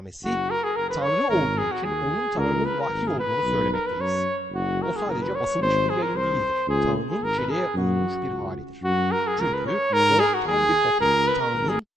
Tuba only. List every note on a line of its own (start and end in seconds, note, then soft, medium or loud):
0.23 0.52 F#1 medium
0.76 1.06 F#1 soft
1.29 1.59 G#1 medium
1.83 2.12 D#2 medium
2.37 2.66 C#2 medium
2.89 3.19 G#1 medium
3.43 3.72 B1 medium
3.97 4.27 F#2 medium
4.51 4.81 F#1 medium
5.05 5.35 F#1 medium
5.59 5.89 G#1 medium
6.13 6.43 C2 medium
6.67 6.97 C#2 medium
7.21 7.51 G#1 medium
7.74 8.04 F#2 medium
8.29 8.58 C#2 medium
8.82 9.12 F#2 medium
9.37 9.67 C#2 medium
9.91 10.21 G#2 medium
10.46 10.75 D#2 medium
11.00 11.29 C#2 medium
11.53 11.79 G#1 medium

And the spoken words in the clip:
Mesih Tanrı olduğu için onun Tanrı'nın vahyi olduğunu söylemekteyiz. O sadece basılmış bir yayın değildir. Tanrı'nın çeliğe oyulmuş bir halidir. Çünkü o tam bir kopyadır. Tanrı'nın